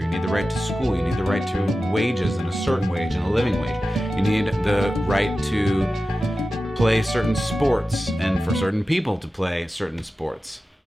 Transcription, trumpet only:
0.00 0.80 A4 medium
0.85 1.72 F#4 medium
1.70 1.97 E4 medium
1.98 2.79 F#4 medium
3.40 3.98 B4 medium
3.97 4.51 A4 medium
4.52 5.38 A4 medium
5.36 6.19 F#4 loud
6.19 6.48 E4 medium
6.50 7.07 F#4 medium
7.06 7.33 D5 loud
7.34 7.89 C#5 loud
8.23 8.35 C#5 medium
8.53 8.70 B4 loud

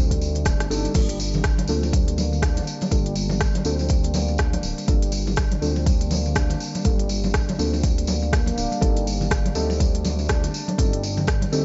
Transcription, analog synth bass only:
0.00 0.45 D2 medium
0.46 0.55 D1 loud
0.60 0.67 G1 medium
0.70 0.88 G1 loud
0.95 1.63 G1 loud
1.68 2.61 D2 medium
2.92 3.60 G1 loud
3.65 4.58 D2 medium
4.63 4.73 D1 loud
4.88 5.56 G1 loud
5.62 6.55 D2 medium
6.85 7.53 G1 loud
7.59 8.51 D2 medium
8.58 8.67 D1 loud
8.82 9.50 G1 loud
9.56 10.48 D2 medium
10.79 11.47 G1 loud
11.52 11.64 D2 medium

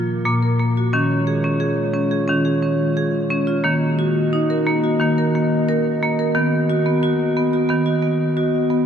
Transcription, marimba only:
0.00 0.25 F3 medium
0.00 0.25 F4 medium
0.25 0.84 A#2 medium
0.25 0.43 A#3 medium
0.43 0.59 A#4 soft
0.59 0.77 A#3 medium
0.77 0.94 F#4 medium
0.93 2.10 D#3 medium
0.93 1.27 C#4 medium
1.27 1.44 G#4 medium
1.44 1.61 C#4 medium
1.60 1.95 G#4 medium
1.94 2.12 C#4 medium
2.11 2.29 G#4 medium
2.28 3.46 D#3 medium
2.28 2.46 C#4 medium
2.45 2.63 G#4 medium
2.62 2.97 C#4 medium
2.97 3.31 G#4 medium
3.30 3.48 C#4 medium
3.47 3.64 F4 medium
3.64 4.81 D#3 medium
3.64 3.98 A#3 medium
3.99 4.33 F#4 medium
4.33 4.50 D#4 medium
4.50 4.67 A#4 medium
4.67 4.84 A#3 medium
4.84 5.00 F#4 medium
4.99 6.16 D#3 medium
4.99 5.18 A#3 medium
5.18 5.35 A#4 medium
5.35 5.68 A#3 medium
5.69 6.02 A#4 medium
6.03 6.19 A#3 medium
6.19 6.35 A#4 medium
6.35 7.51 D#3 medium
6.35 6.69 B3 medium
6.70 6.86 F#4 medium
6.86 7.03 B3 medium
7.03 7.36 F#4 medium
7.36 7.53 B3 medium
7.53 7.70 F#4 medium
7.69 8.85 D#3 medium
7.69 7.86 B3 medium
7.86 8.03 F#4 medium
8.02 8.36 B3 medium
8.37 8.71 F#4 medium
8.70 8.85 B3 medium

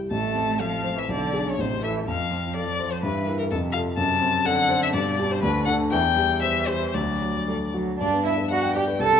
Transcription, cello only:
0.11 0.62 A3 medium
0.61 0.96 F3 medium
0.96 1.01 E3 soft
1.08 1.45 D3 medium
1.46 1.51 C#3 medium
1.58 1.82 C3 medium
1.83 2.06 E3 medium
2.07 3.05 F3 medium
3.03 3.51 E3 medium
3.51 3.96 C3 medium
3.97 4.47 C3 medium
4.46 4.94 D3 medium
4.93 5.44 B2 medium
5.42 5.91 D3 medium
5.92 6.00 E3 medium
6.15 6.95 E3 medium
6.93 7.42 F#3 medium
7.47 7.55 G3 medium
7.75 7.99 F#3 medium
7.99 8.23 D4 medium
8.25 8.33 E4 medium
8.51 8.74 F#4 medium
8.75 8.83 G4 medium
9.01 9.19 A4 loud

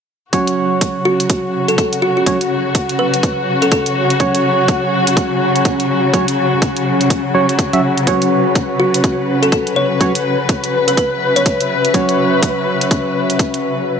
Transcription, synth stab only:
0.33 2.24 F#3 medium
0.33 2.24 C#4 medium
0.33 2.24 F#4 medium
0.33 2.24 C#5 loud
2.26 2.38 F#3 medium
2.26 2.38 C#4 medium
2.26 2.38 F#4 medium
2.26 2.38 C#5 loud
4.20 6.11 F#3 medium
4.20 6.11 C#4 medium
4.20 6.11 F#4 medium
4.20 6.11 C#5 loud
6.14 6.25 F#3 medium
6.14 6.25 C#4 medium
6.14 6.26 F#4 medium
6.14 6.25 C#5 loud
7.34 7.46 F#3 medium
7.34 7.46 C#4 medium
7.34 7.46 F#4 medium
7.34 7.46 C#5 medium
7.73 7.81 F#3 medium
7.73 7.81 C#4 medium
7.73 7.81 F#4 medium
7.73 7.81 E5 medium
8.07 9.98 F#3 medium
8.07 9.98 C#4 medium
8.07 9.98 F#4 medium
8.07 9.98 C#5 loud
10.01 10.13 F#3 loud
10.01 10.13 C#4 medium
10.01 10.13 F#4 medium
10.01 10.13 C#5 loud
11.94 13.85 F#3 medium
11.94 13.85 C#4 medium
11.94 13.85 F#4 medium
11.94 13.85 C#5 loud

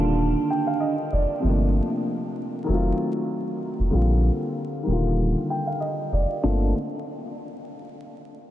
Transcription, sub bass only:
0.00 0.34 D#1 loud
1.13 1.25 F1 loud
1.44 1.80 G1 loud
2.69 2.92 F1 loud
3.79 3.90 F1 medium
3.94 4.30 A#1 loud
4.88 5.35 D#1 loud
6.12 6.25 F1 loud
6.44 6.73 G1 loud

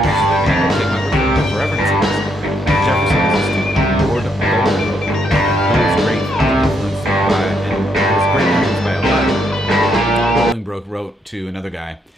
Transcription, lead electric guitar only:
0.08 0.28 D5 loud
0.31 0.50 G5 medium
0.51 0.71 A#5 medium
0.73 0.93 F5 medium
0.96 1.16 A#5 medium
1.18 1.38 D6 medium
1.39 1.59 G5 medium
1.61 1.81 D6 medium
2.04 2.24 A#5 loud
2.70 2.90 D6 medium
2.92 4.19 D6 loud
4.79 4.87 D6 loud
5.02 5.06 D6 loud
5.14 5.24 A#5 medium
5.24 5.32 G5 medium
5.35 5.48 A#5 medium
5.45 5.57 G5 medium
5.57 5.76 F5 loud
5.69 5.73 D5 medium
5.78 6.41 D5 loud
8.21 8.41 D6 loud
8.42 8.62 B5 medium
8.64 8.84 A5 medium
8.87 9.07 G5 medium
9.08 9.28 E5 medium
9.29 9.50 D5 loud
9.52 9.72 B4 loud
9.75 9.95 A4 medium
9.98 10.17 G4 loud
10.19 10.52 G4 loud

